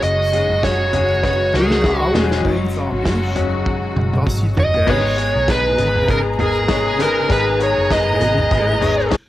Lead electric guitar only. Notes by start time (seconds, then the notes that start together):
0.03 D#5
0.64 C#5
1.25 C#5
1.56 G#4
1.99 F#4
4.60 D#5
4.90 C#5
5.50 B4
6.11 A#4
6.40 G#4
7.02 A#4
7.32 B4
7.63 C#5
7.93 D#5